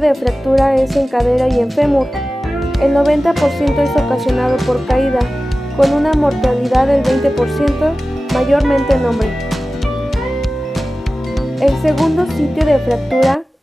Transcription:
Already playing: steel-string acoustic guitar A2 G3 C4 E4
0.15 steel-string acoustic guitar G3 C4 E4, closed hi-hat
0.27 analog synth bass A1, steel-string acoustic guitar A2 G3 C4 E4, vibraphone D5, kick, closed hi-hat
0.58 kick, closed hi-hat
0.77 analog synth bass G1, steel-string acoustic guitar G3 C4 E4, vibraphone E5, closed hi-hat
0.89 vibraphone E5, snare
1.07 closed hi-hat
1.20 analog synth bass A1, steel-string acoustic guitar A2 G3 C4 E4, kick, closed hi-hat
1.38 vibraphone G5, closed hi-hat
1.51 analog synth bass A2, vibraphone E5, kick, snare
1.69 snare
1.82 analog synth bass A1, steel-string acoustic guitar A2 G3 C4 E4, high tom
2.01 vibraphone D5
2.13 analog synth bass C2, steel-string acoustic guitar A2 G3 C4 E4, clean electric guitar G4, vibraphone C5
2.44 analog synth bass A1, clean electric guitar F4, vibraphone A4, floor tom
2.62 steel-string acoustic guitar G3 C4 E4, floor tom
2.74 analog synth bass A#1, steel-string acoustic guitar A#2 G3 D4 F4, analog synth pad G3 A#3 D4, vibraphone D5, kick, ride
3.05 clean electric guitar E4, ride
3.24 vibraphone F5
3.36 analog synth bass F2, steel-string acoustic guitar A#2 G3 D4 F4, clean electric guitar C5, vibraphone F5, snare, clap, ride
3.67 analog synth bass D2, clean electric guitar A#4, kick, ride
3.85 steel-string acoustic guitar G3 D4 F4, vibraphone G5, ride
3.98 analog synth bass A#2, vibraphone F5, kick, ride
4.18 snare
4.28 analog synth bass A#1, steel-string acoustic guitar A#2 G3 D4 F4, clean electric guitar G4, kick, ride
4.49 vibraphone D5
4.59 analog synth bass D2, snare, clap, ride
4.77 steel-string acoustic guitar G3 D4 F4
4.88 analog synth bass A1, clean electric guitar G4 A4, kick, ride
5.20 analog synth bass B1, steel-string acoustic guitar B2 A3 D#4 F#4, analog synth pad A3 B3 D#4, clean electric guitar F#4, vibraphone D#5, kick, ride
5.51 kick, ride
5.70 vibraphone F5
5.82 analog synth bass F#1, steel-string acoustic guitar B2 A3 D#4 F#4, vibraphone F5, snare, clap, ride
6.13 analog synth bass B1, kick, ride
6.31 steel-string acoustic guitar A3 D#4 F#4, vibraphone F#5, ride
6.44 analog synth bass B2, vibraphone F5, kick, ride
6.64 snare
6.75 analog synth bass B1, steel-string acoustic guitar B2 A3 D#4 F#4, kick, ride
6.94 vibraphone D#5
7.05 analog synth bass D#2, vibraphone B4, snare, clap, ride
7.10 clean electric guitar G#4
7.25 steel-string acoustic guitar B2 A3 D#4
7.37 analog synth bass D#2, vibraphone A4, ride
7.41 clean electric guitar G4
7.67 analog synth bass E1, analog synth pad E3 D4 G4, steel-string acoustic guitar E3 B3 D4 G4, vibraphone D5, kick, ride
7.99 ride
8.17 vibraphone E5
8.28 analog synth bass B1, steel-string acoustic guitar E3 B3 D4 G4, vibraphone E5, snare, clap, ride
8.34 clean electric guitar D5
8.60 analog synth bass A1, kick, ride
8.64 clean electric guitar B4
8.78 steel-string acoustic guitar B3 D4 G4, vibraphone G5, ride
8.91 analog synth bass E2, vibraphone E5, kick, ride
9.11 snare
9.21 analog synth bass E1, steel-string acoustic guitar E3 B3 D4 G4, clean electric guitar E5, kick, ride
9.40 vibraphone D5, ride
9.51 analog synth bass G1, snare, clap, ride
9.73 steel-string acoustic guitar E3 B3 D4 G4
9.82 analog synth bass A#1, clean electric guitar D5, kick, ride
10.13 analog synth bass C2, steel-string acoustic guitar C3 A#3 E4 G4, analog synth pad C3 G3 A#3 E4, clean electric guitar C5, vibraphone D5, kick, ride
10.43 kick, ride
10.65 vibraphone E5
10.75 analog synth bass G1, steel-string acoustic guitar C3 A#3 E4 G4, vibraphone D5, snare, clap, ride
11.06 analog synth bass C2, kick, ride
11.24 steel-string acoustic guitar E4 G4, vibraphone C5, ride
11.28 steel-string acoustic guitar A#3
11.37 analog synth bass C3, vibraphone C5, kick, ride
11.56 snare
11.68 analog synth bass C2, steel-string acoustic guitar C3 A#3 E4 G4, kick, ride
11.87 vibraphone D5, ride
11.98 analog synth bass E2, vibraphone E5, snare, clap, ride
12.18 steel-string acoustic guitar C3 A#3 E4 G4
12.29 analog synth bass E2, vibraphone C5, ride
12.61 analog synth bass A#1, steel-string acoustic guitar A#2 G3 D4 F4, analog synth pad D4, vibraphone D5, clean electric guitar D5, kick, ride
12.91 ride
13.11 clean electric guitar F5, vibraphone F5
13.22 analog synth bass F2, steel-string acoustic guitar A#2 G3 D4 F4, clean electric guitar E5, vibraphone F5, snare, clap, ride

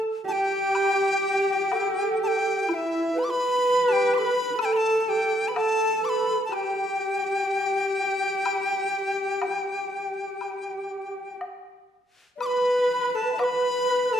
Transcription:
0.23 alto flute G4, horsehead fiddle G4, xiao G4
0.28 dizi A5
0.32 dizi G5
0.75 high woodblock
1.71 alto flute A4, xiao A4, high woodblock, low woodblock
2.20 xiao G4, dizi A5
2.28 dizi G5
2.68 horsehead fiddle E4, alto flute E4, xiao E4, dizi G5, high woodblock
2.74 dizi E5
3.14 alto flute B4, xiao B4
3.19 dizi B5
3.24 alto flute B4, dizi D6
3.29 horsehead fiddle B4, xiao B4, dizi B5
3.87 alto flute G4, dizi A5
3.92 dizi G5
4.12 xiao B4, dizi D6
4.18 xiao A4, dizi B5
4.26 xiao B4
4.51 xiao D4 E4
4.57 xiao G4 A4, alto flute A4, horsehead fiddle A4, high woodblock
4.62 dizi G5 A5
4.73 dizi A5 B5
5.00 dizi A5
5.07 alto flute G4, dizi G5
5.48 alto flute B4, dizi B5
5.54 horsehead fiddle A4, xiao A4, alto flute A4, dizi A5, high woodblock, low woodblock
6.02 alto flute B4, dizi D6
6.09 dizi B5
6.44 xiao A4, dizi A5
6.49 horsehead fiddle G4, alto flute G4, xiao G4, high woodblock
6.54 alto flute G4, dizi G5
6.66 alto flute G4
6.73 alto flute G4
6.80 alto flute G4
6.89 alto flute G4
6.96 alto flute G4
7.01 alto flute G4
7.10 alto flute G4
7.16 alto flute G4
7.23 alto flute G4
7.29 alto flute G4
7.37 alto flute G4
7.45 alto flute G4
7.54 alto flute G4
7.58 alto flute G4
7.68 alto flute G4
7.75 alto flute G4
7.83 alto flute G4
7.92 alto flute G4
7.99 alto flute G4
8.04 alto flute G4
8.14 alto flute G4
8.19 alto flute G4
8.25 alto flute G4
8.33 alto flute G4
8.42 alto flute G4, high woodblock
8.48 alto flute G4
8.57 alto flute G4
8.62 alto flute G4
8.69 alto flute G4
8.76 alto flute G4
8.83 alto flute G4
8.91 alto flute G4
8.97 alto flute G4
9.07 alto flute G4
9.13 alto flute G4
9.20 alto flute G4
9.28 alto flute G4
9.33 alto flute G4
9.41 alto flute G4, high woodblock, low woodblock
9.48 alto flute G4
9.56 alto flute G4
9.62 alto flute G4
9.69 alto flute G4
9.78 alto flute G4
9.86 alto flute G4
9.92 alto flute G4
10.01 alto flute G4
10.10 alto flute G4
10.19 alto flute G4
10.25 alto flute G4
10.33 alto flute G4
10.39 alto flute G4, high woodblock
10.47 alto flute G4
10.54 alto flute G4
10.62 alto flute G4
10.68 alto flute G4
10.75 alto flute G4
10.82 alto flute G4
10.89 alto flute G4
10.99 alto flute G4
11.08 alto flute G4
11.41 low woodblock
12.36 xiao D5
12.41 xiao B4, horsehead fiddle B4, alto flute B4, dizi D6, high woodblock
12.46 dizi B5
13.15 xiao A4, dizi A5
13.23 xiao A5 B5
13.29 xiao E5 G5
13.38 alto flute B4, xiao B4 D5, horsehead fiddle B4, dizi D6, high woodblock, low woodblock
13.44 dizi B5
14.11 xiao A4, horsehead fiddle A4, alto flute A4, dizi A5

